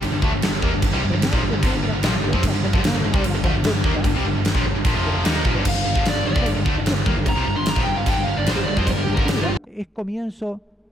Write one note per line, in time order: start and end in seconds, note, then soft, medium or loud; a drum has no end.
0.02 0.11 G1 medium
0.02 0.12 G2 medium
0.02 0.13 D3 medium
0.02 crash medium
0.12 0.21 G1 medium
0.12 0.23 G2 medium
0.12 0.22 D3 medium
0.22 0.32 D2 loud
0.22 0.32 D3 medium
0.22 0.32 A3 loud
0.22 kick loud
0.32 0.42 G1 medium
0.32 0.42 G2 medium
0.32 0.43 D3 medium
0.42 0.61 G1 medium
0.42 0.59 G2 medium
0.42 0.59 D3 medium
0.42 snare loud
0.42 crash medium
0.62 0.72 D#2 medium
0.62 0.72 D#3 loud
0.62 0.73 A#3 loud
0.62 kick loud
0.72 0.82 G1 medium
0.72 0.83 G2 medium
0.72 0.83 D3 medium
0.82 0.92 G1 medium
0.82 0.93 G2 medium
0.82 0.93 D3 medium
0.82 kick medium
0.82 crash medium
0.93 1.02 C2 medium
0.93 1.02 C3 medium
0.93 1.02 G3 loud
1.03 1.12 G1 medium
1.03 1.12 G2 medium
1.03 1.12 D3 medium
1.12 1.31 G1 medium
1.12 1.29 G2 medium
1.12 1.29 D3 medium
1.22 snare loud
1.22 crash medium
1.33 1.42 A#1 loud
1.33 1.42 A#2 medium
1.33 1.43 F3 medium
1.33 kick loud
1.42 1.52 G1 medium
1.42 1.52 G2 medium
1.42 1.52 D3 medium
1.53 1.62 G1 medium
1.53 1.62 G2 medium
1.53 1.63 D3 medium
1.63 1.72 G1 medium
1.63 1.72 G2 loud
1.63 1.73 D3 loud
1.63 kick loud
1.63 crash medium
1.73 1.82 G1 medium
1.73 1.83 G2 medium
1.73 1.83 D3 medium
1.82 1.92 G1 medium
1.82 1.93 G2 medium
1.82 1.94 D3 medium
1.92 2.02 G1 medium
1.92 2.04 G2 medium
1.92 2.04 D3 medium
2.03 2.12 A#1 loud
2.03 2.13 A#2 medium
2.03 2.14 F3 loud
2.03 snare loud
2.03 crash medium
2.12 2.22 G1 medium
2.12 2.23 G2 medium
2.12 2.24 D3 medium
2.23 2.32 G1 medium
2.23 2.34 G2 medium
2.23 2.34 D3 medium
2.33 2.42 F2 medium
2.33 2.43 F3 loud
2.33 2.44 C4 loud
2.33 kick loud
2.43 2.52 G1 medium
2.43 2.53 G2 medium
2.43 2.53 D3 medium
2.43 kick loud
2.43 crash medium
2.52 2.62 G1 medium
2.52 2.63 G2 medium
2.52 2.63 D3 medium
2.62 2.72 G1 medium
2.62 2.72 G2 medium
2.62 2.73 D3 medium
2.73 2.81 G1 loud
2.73 2.83 G2 loud
2.73 2.83 D3 loud
2.73 kick loud
2.82 2.92 G1 medium
2.82 2.93 G2 medium
2.82 2.94 D3 medium
2.82 snare loud
2.82 crash medium
2.93 3.02 G1 medium
2.93 3.04 G2 medium
2.93 3.04 D3 medium
3.03 3.12 G1 medium
3.03 3.14 G2 medium
3.03 3.14 D3 medium
3.14 3.22 C2 medium
3.14 3.23 C3 medium
3.14 3.24 G3 loud
3.14 kick loud
3.22 3.32 G1 medium
3.22 3.33 G2 medium
3.22 3.34 D3 medium
3.22 crash medium
3.33 3.42 G1 medium
3.33 3.44 G2 medium
3.33 3.43 D3 medium
3.44 3.53 D2 loud
3.44 3.53 D3 loud
3.44 3.54 A3 loud
3.44 kick loud
3.53 3.62 G1 medium
3.53 3.64 G2 medium
3.53 3.64 D3 medium
3.63 3.82 G1 medium
3.63 3.80 G2 medium
3.63 3.81 D3 medium
3.63 snare loud
3.63 crash medium
3.84 3.92 D#2 loud
3.84 3.94 D#3 loud
3.84 3.94 A#3 loud
3.84 kick loud
3.93 4.03 G1 medium
3.93 4.05 G2 medium
3.93 4.05 D3 medium
4.04 4.13 G1 medium
4.04 4.15 G2 medium
4.04 4.15 D3 medium
4.04 kick loud
4.04 crash medium
4.14 4.23 C2 medium
4.14 4.25 C3 medium
4.14 4.25 G3 loud
4.23 4.33 G1 medium
4.23 4.36 G2 medium
4.27 4.36 D3 medium
4.34 4.53 G1 medium
4.34 4.52 G2 medium
4.34 4.52 D3 medium
4.45 snare loud
4.45 crash medium
4.55 4.64 A#1 medium
4.55 4.65 A#2 medium
4.55 4.65 F3 loud
4.55 kick loud
4.64 4.73 G1 medium
4.64 4.75 G2 medium
4.64 4.75 D3 medium
4.74 4.84 G1 medium
4.74 4.85 G2 medium
4.74 4.85 D3 medium
4.85 4.94 A#1 loud
4.85 4.95 A#2 medium
4.85 4.95 F3 loud
4.85 kick loud
4.85 crash medium
4.94 5.23 F1 medium
4.94 5.25 F2 medium
4.94 5.25 C3 loud
4.94 5.25 F3 loud
5.24 5.43 D#2 medium
5.24 5.45 D#3 medium
5.24 5.45 A#3 loud
5.24 5.45 D#4 loud
5.24 snare loud
5.24 crash medium
5.45 5.54 A#1 medium
5.45 5.55 A#2 loud
5.45 5.55 F3 loud
5.45 kick loud
5.54 5.64 G1 medium
5.54 5.65 G2 medium
5.54 5.65 D3 loud
5.65 5.74 G1 medium
5.65 5.73 G2 medium
5.65 5.74 D3 medium
5.65 5.87 F5 medium
5.65 kick medium
5.65 crash loud
5.65 crash medium
5.74 5.84 G1 medium
5.74 5.84 G2 medium
5.74 5.85 D3 medium
5.85 5.94 G1 medium
5.85 5.94 G2 medium
5.85 5.95 D3 medium
5.85 6.06 F5 medium
5.95 6.04 G1 loud
5.95 6.04 G2 medium
5.95 6.05 D3 medium
5.95 kick loud
6.05 6.15 G1 medium
6.05 6.14 G2 medium
6.05 6.14 D3 medium
6.05 6.26 D5 medium
6.05 snare loud
6.05 crash medium
6.15 6.24 G1 medium
6.15 6.24 G2 medium
6.15 6.25 D3 medium
6.25 6.34 G1 medium
6.25 6.36 G2 medium
6.25 6.34 D3 medium
6.25 6.46 D5 medium
6.34 6.44 C2 medium
6.34 6.44 C3 medium
6.34 6.45 G3 loud
6.34 kick loud
6.45 6.55 G1 medium
6.45 6.55 G2 medium
6.45 6.56 D3 medium
6.45 crash medium
6.55 6.65 G1 medium
6.55 6.66 G2 medium
6.55 6.66 D3 medium
6.66 6.74 D2 loud
6.66 6.76 D3 medium
6.66 6.76 A3 loud
6.66 kick loud
6.75 6.84 G1 medium
6.75 6.86 G2 medium
6.75 6.86 D3 medium
6.85 7.04 G1 medium
6.85 7.03 G2 medium
6.85 7.03 D3 medium
6.85 snare loud
6.85 crash medium
7.06 7.15 D#2 medium
7.06 7.16 D#3 medium
7.06 7.16 A#3 loud
7.06 kick loud
7.16 7.25 G1 medium
7.16 7.26 G2 medium
7.16 7.26 D3 medium
7.26 7.35 G1 medium
7.26 7.37 G2 medium
7.26 7.36 D3 medium
7.26 7.54 A#5 medium
7.26 kick loud
7.26 crash medium
7.35 7.45 C2 medium
7.35 7.46 C3 medium
7.35 7.46 G3 medium
7.46 7.55 G1 medium
7.46 7.56 G2 medium
7.46 7.56 D3 medium
7.56 7.75 G1 medium
7.56 7.73 G2 medium
7.56 7.73 D3 medium
7.56 7.69 C6 medium
7.66 7.81 A#5 medium
7.66 snare loud
7.66 crash medium
7.76 7.85 A#1 loud
7.76 7.87 A#2 medium
7.76 7.87 F3 medium
7.76 kick loud
7.83 7.95 G1 medium
7.83 7.96 G2 medium
7.83 7.96 G5 medium
7.87 7.96 D3 medium
7.96 8.06 G1 medium
7.96 8.06 G2 medium
7.96 8.06 D3 medium
7.96 8.08 F5 medium
8.06 8.15 G1 loud
8.06 8.16 G2 medium
8.06 8.17 D3 loud
8.06 8.24 G5 medium
8.06 kick loud
8.06 crash medium
8.16 8.26 G1 medium
8.16 8.27 G2 medium
8.16 8.27 D3 medium
8.24 8.36 G1 medium
8.24 8.35 F5 medium
8.28 8.38 G2 medium
8.28 8.38 D3 medium
8.36 8.45 G1 medium
8.36 8.48 G2 medium
8.36 8.48 D3 medium
8.36 8.49 D5 medium
8.46 8.55 A#1 loud
8.46 8.57 A#2 medium
8.46 8.57 F3 loud
8.46 snare loud
8.46 crash medium
8.51 8.62 C5 medium
8.55 8.66 G1 medium
8.55 8.67 G2 medium
8.55 8.67 D3 medium
8.64 8.76 G1 medium
8.64 8.78 G2 medium
8.64 8.78 D3 medium
8.64 8.78 D5 medium
8.77 8.86 F2 loud
8.77 8.87 F3 loud
8.77 8.87 C4 medium
8.77 8.90 C5 medium
8.77 kick loud
8.87 8.96 G1 medium
8.87 8.97 G2 medium
8.87 8.98 D3 medium
8.87 9.02 A#4 medium
8.87 kick loud
8.87 crash medium
8.96 9.06 G1 medium
8.96 9.07 G2 medium
8.96 9.08 D3 medium
9.03 9.16 G1 medium
9.03 9.15 G4 medium
9.08 9.17 G2 medium
9.08 9.18 D3 medium
9.15 9.26 G1 medium
9.15 9.27 G2 medium
9.15 9.28 D3 loud
9.15 9.29 A#4 medium
9.15 kick loud
9.26 9.36 G1 medium
9.26 9.37 G2 medium
9.26 9.37 D3 medium
9.26 9.41 G4 medium
9.26 snare loud
9.26 crash medium
9.37 9.46 G1 medium
9.37 9.47 G2 medium
9.37 9.48 D3 medium
9.43 9.57 F4 medium
9.47 9.57 G1 medium
9.47 9.57 G2 medium
9.47 9.57 D3 medium